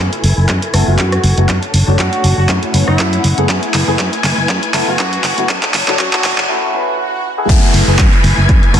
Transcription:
Already playing: E4 A4 B4 G#5
0.13 closed hi-hat
0.24 F#1, open hi-hat
0.37 F#1
0.49 F#2, kick, clap, closed hi-hat
0.62 closed hi-hat
0.74 F#1 A3 B3 E4 A4, cross-stick, open hi-hat
0.88 F#1 A3 B3 E4 F#4
0.98 F#2, kick, clap, closed hi-hat
1.12 cross-stick, closed hi-hat
1.24 F#1, open hi-hat
1.37 F#1 A3 B3 E4 F#4, closed hi-hat
1.49 F#2 D3 C#5 A5, kick, clap, closed hi-hat
1.63 closed hi-hat
1.74 F#1, open hi-hat
1.87 F#1 A3 C#4 D4 F#4
1.99 F#2 F#4, kick, clap, closed hi-hat
2.13 closed hi-hat
2.24 F#1, open hi-hat
2.37 F#1 F#4
2.48 F#2 A3 C#4 E4 F#4 F#5, kick, clap, closed hi-hat
2.63 muted fingered electric bass stroke, closed hi-hat
2.73 F#1 A3 C#4 E4 B4, open hi-hat
2.87 F#1 E4, cross-stick
2.99 F#2, kick, clap, closed hi-hat
3.13 closed hi-hat
3.24 F#1, open hi-hat
3.38 F#1 A3 B3 E4 G#4, closed hi-hat
3.49 F#2 A3 B4 G#5, kick, clap, closed hi-hat
3.63 closed hi-hat
3.74 F#1, clap, open hi-hat
3.88 F#1 A3 B3 E4 G#4
3.99 F#2, kick, clap, closed hi-hat
4.13 closed hi-hat
4.24 F#1, clap, open hi-hat
4.38 F#1
4.49 F#2, kick, clap, closed hi-hat
4.63 closed hi-hat
4.74 F#1 A3 B3 E4 A4, clap, open hi-hat
4.87 F#1 A3 B3 E4 F#4
4.99 F#2, kick, clap, closed hi-hat
5.13 closed hi-hat
5.24 F#1, clap, open hi-hat
5.37 F#1 A3 B3 E4 F#4, closed hi-hat
5.49 F#2 D3 C#5 A5, kick, clap, closed hi-hat
5.63 clap, closed hi-hat
5.74 F#1, clap, open hi-hat
5.87 F#1 A3 C#4 D4 F#4, clap
5.99 F#2 F#4, kick, clap, closed hi-hat
6.13 clap, closed hi-hat
6.24 F#1, clap, open hi-hat
6.38 F#1, clap
6.48 A3 C#4 E4 F#4, swell
6.73 A3 C#4 E4 B4
7.37 A3 B3 E4 G#4
7.48 F#2 A3 B3 E4 G#4 B4 G#5, kick, closed hi-hat, crash, downlifter
7.63 closed hi-hat
7.74 F#1, open hi-hat
7.87 F#1 A3 B3 E4 G#4
7.99 F#2, kick, clap, closed hi-hat
8.13 closed hi-hat
8.24 F#1, open hi-hat
8.38 F#1
8.49 F#2, kick, closed hi-hat
8.63 closed hi-hat
8.73 F#1 A3 B3 E4 A4, cross-stick, open hi-hat

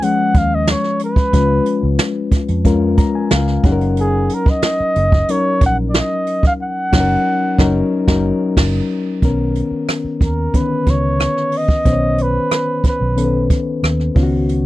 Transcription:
Already playing: G#3 C#4 F4 B4
0.02 F3 G#3 C#4 G#4 F#5, closed hi-hat
0.34 D#2 F5, kick, closed hi-hat
0.55 D#5
0.67 C#5, snare, closed hi-hat
0.84 snare
0.99 closed hi-hat
1.04 B4
1.16 kick, closed hi-hat
1.33 C#2 G#3 C#4 F4 B4, kick, closed hi-hat
1.66 closed hi-hat
1.83 C#2
1.98 snare, closed hi-hat
2.32 muted fingered electric bass stroke, kick, closed hi-hat
2.48 F2, closed hi-hat
2.65 G#3 C#4 F4 A#4, kick, closed hi-hat
2.97 A#5, kick, closed hi-hat
3.15 G#5
3.30 C#2 F5, snare, closed hi-hat
3.47 snare
3.63 F#1 F#3 C#4 D#4 G#4 F#5, kick, closed hi-hat
3.72 A#4
3.81 closed hi-hat
3.97 G#4, closed hi-hat
4.29 closed hi-hat
4.34 A#4
4.46 D#5, muted fingered electric bass stroke, kick
4.62 snare, closed hi-hat
4.80 muted fingered electric bass stroke
4.96 F#1, closed hi-hat
5.12 kick
5.28 F#3 C#4 D#4 A#4 C#5, closed hi-hat
5.61 A#1, kick, closed hi-hat
5.66 F#5
5.90 D5
5.94 snare, closed hi-hat
5.99 D#5
6.27 closed hi-hat
6.43 F5, kick, closed hi-hat
6.63 F#5
6.92 F#1 F#3 C#4 D#4, kick, snare, crash
7.00 A#4
7.58 F#1 F#3 C#4 D#4 A#4, kick, snare
8.08 F#1 F#3 C#4 D#4 A#4, kick, snare
8.57 F#1, kick, snare, crash
9.22 B1 D#3 B3 C#4 A#4, kick, closed hi-hat
9.55 closed hi-hat
9.71 muted fingered electric bass stroke
9.88 cross-stick, closed hi-hat
10.05 muted fingered electric bass stroke
10.21 D#2 A#4, kick, closed hi-hat
10.53 D3 B3 C#4 B4, kick, closed hi-hat
10.60 D#3
10.86 C#2 C#5, kick, closed hi-hat
11.20 cross-stick, closed hi-hat
11.37 cross-stick
11.52 open hi-hat
11.57 D#5
11.68 kick
11.85 B1 D#3 B3 C#4 C5, kick, closed hi-hat
11.93 C#5
12.18 closed hi-hat
12.22 B4
12.51 cross-stick, closed hi-hat
12.84 muted fingered electric bass stroke, kick, closed hi-hat
12.88 B4
13.01 B1
13.16 D#3 B3 C#4 A4, closed hi-hat
13.24 B4
13.50 kick, closed hi-hat
13.83 D#2, cross-stick, closed hi-hat
14.00 cross-stick
14.15 C#2 D#3 B3 C#4 F4, kick, open hi-hat
14.23 F#4
14.49 closed hi-hat

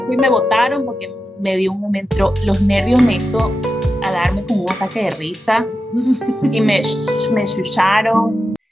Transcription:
Already playing: G3 A#3 E4 F#4 G4 A#4
0.19 C#5
2.11 F#1 A4, kick, closed hi-hat
2.36 closed hi-hat
2.54 closed hi-hat
2.76 F#4, closed hi-hat
2.96 D3 A3, cross-stick, closed hi-hat
3.00 C#4
3.20 closed hi-hat
3.40 A4, kick, closed hi-hat
3.63 B4, closed hi-hat
3.82 kick, closed hi-hat
4.06 closed hi-hat
4.25 kick, closed hi-hat
4.48 closed hi-hat
4.67 cross-stick, closed hi-hat
4.91 closed hi-hat
5.10 closed hi-hat
5.34 closed hi-hat
5.57 A4
6.21 G4
6.41 D3 A3 C#4
6.84 A4
7.08 B4
8.13 G3 A3 D#4

